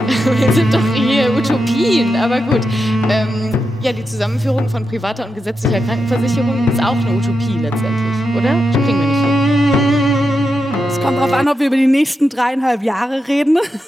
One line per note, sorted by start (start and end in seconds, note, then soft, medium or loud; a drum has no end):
0.00 5.63 A2 soft
0.00 1.45 A3 loud
0.48 frame drum medium
1.44 1.52 C#4 medium
1.50 2.50 A#3 medium
1.50 frame drum medium
2.51 3.49 A3 medium
2.51 frame drum medium
3.03 frame drum medium
3.54 frame drum medium
4.58 frame drum medium
5.63 11.45 A2 soft
5.63 7.68 A#3 medium
5.63 frame drum medium
6.16 frame drum soft
6.67 frame drum medium
7.72 8.26 A3 medium
7.72 frame drum medium
8.25 8.75 A#3 medium
8.74 9.47 C#4 loud
8.74 frame drum medium
9.24 frame drum medium
9.47 9.62 D4 loud
9.62 9.87 C#4 loud
9.73 frame drum medium
9.87 10.02 D4 loud
10.02 10.76 C#4 loud
10.74 11.45 F3 medium
10.74 frame drum medium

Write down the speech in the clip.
wir sind doch hier Utopien, aber gut. Ähm, ja, die Zusammenführung von privater und gesetzlicher Krankenversicherung ist auch eine Utopie letztendlich, oder? Das kriegen wir nicht hin. Es kommt darauf an, ob wir über die nächsten dreieinhalb Jahre reden.